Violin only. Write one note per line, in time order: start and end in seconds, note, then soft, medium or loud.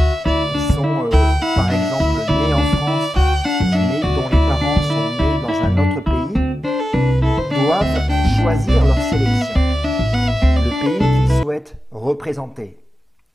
0.00 0.25 E5 loud
0.26 0.80 D5 medium
1.12 1.43 G5 loud
1.42 1.69 F#5 loud
1.70 2.30 E5 loud
2.28 3.15 D5 loud
3.16 3.46 G5 loud
3.44 3.74 F#5 medium
3.72 4.04 E5 medium
4.02 4.30 D5 medium
4.31 5.72 D5 medium
6.64 6.81 C5 medium
6.80 6.94 A4 medium
6.93 7.22 B4 medium
7.23 7.39 A4 medium
7.38 7.51 C5 medium
7.52 7.83 D5 medium
7.81 7.97 E5 medium
7.95 8.09 F#5 medium
8.10 8.37 G5 medium
8.69 8.82 D5 medium
8.83 9.14 E5 medium
9.12 9.43 F#5 medium
9.41 9.57 E5 medium
9.56 9.86 D5 medium
9.84 10.15 E5 medium
10.14 10.29 F#5 medium
10.28 10.58 E5 medium
10.56 10.88 D5 medium
10.86 11.00 B4 medium
11.00 11.28 A4 medium
11.29 11.43 B4 medium